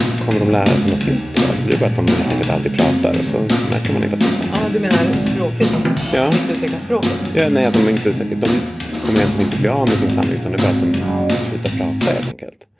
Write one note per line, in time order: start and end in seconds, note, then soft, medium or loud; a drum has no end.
0.00 0.30 A#1 medium
0.18 ride medium
0.31 0.65 B1 medium
0.31 ride medium
0.66 1.00 C#2 loud
0.66 snare medium
0.66 hi-hat pedal medium
0.66 ride medium
0.88 ride medium
1.01 1.36 D#2 medium
1.01 ride medium
1.36 1.57 B1 loud
1.36 snare medium
1.36 hi-hat pedal medium
1.36 ride medium
1.60 muted upright bass stroke soft
1.71 2.07 A#1 medium
1.71 ride medium
2.07 2.42 B1 loud
2.07 snare medium
2.07 hi-hat pedal medium
2.07 ride medium
2.30 ride medium
2.43 2.78 C#2 medium
2.43 ride medium
2.78 3.13 F2 medium
2.78 snare medium
2.78 hi-hat pedal medium
2.78 ride medium
3.13 3.26 D#2 medium
3.13 ride medium
3.26 3.37 C#2 medium
3.37 3.48 A#1 medium
3.49 3.84 A#2 loud
3.49 snare medium
3.49 hi-hat pedal medium
3.49 ride medium
3.72 ride medium
3.85 4.19 G#2 medium
3.85 ride medium
4.20 4.54 F#2 loud
4.20 snare medium
4.20 hi-hat pedal medium
4.20 ride medium
4.42 ride medium
4.55 4.89 D#2 loud
4.55 ride medium
4.90 5.25 G#1 loud
4.90 snare medium
4.90 hi-hat pedal medium
4.90 ride medium
5.13 kick medium
5.13 ride medium
5.25 5.60 A#1 medium
5.25 ride medium
5.61 5.96 D2 loud
5.61 snare medium
5.61 hi-hat pedal medium
5.73 high tom medium
5.85 high tom loud
5.97 6.31 D#2 medium
5.97 kick medium
5.97 crash medium
6.32 6.67 F2 medium
6.32 snare medium
6.32 hi-hat pedal medium
6.32 ride medium
6.54 ride soft
6.67 7.02 F#2 medium
6.67 ride medium
7.02 7.15 G2 medium
7.02 snare medium
7.02 hi-hat pedal medium
7.02 ride medium
7.15 7.26 F#2 medium
7.25 7.37 D#2 medium
7.25 ride soft
7.38 7.72 G#2 medium
7.38 ride medium
7.61 snare soft
7.73 8.08 B2 medium
7.73 snare medium
7.73 hi-hat pedal medium
7.73 ride medium
7.96 ride medium
8.10 8.44 G#2 medium
8.45 8.80 E2 medium
8.45 snare medium
8.45 hi-hat pedal medium
8.45 ride medium
8.80 9.15 D#2 medium
8.80 ride medium
8.92 snare soft
9.04 snare soft
9.16 9.51 C#2 medium
9.16 snare medium
9.16 hi-hat pedal medium
9.16 ride medium
9.38 snare soft
9.52 9.86 A#1 medium
9.52 ride medium
9.87 10.23 G#1 medium
9.87 snare medium
9.87 hi-hat pedal medium
9.87 ride medium
10.09 ride soft
10.23 10.58 A#1 medium
10.23 ride medium
10.58 10.93 G#1 medium
10.58 snare medium
10.58 hi-hat pedal medium
10.58 ride medium
10.94 11.29 F#1 medium
10.94 ride medium
11.29 11.64 A#1 medium
11.29 snare medium
11.29 hi-hat pedal medium
11.29 ride medium
11.65 11.99 G#1 medium
11.65 ride medium
12.01 12.21 B1 medium
12.01 snare medium
12.01 hi-hat pedal medium
12.01 ride medium
12.23 muted upright bass stroke soft
12.23 ride soft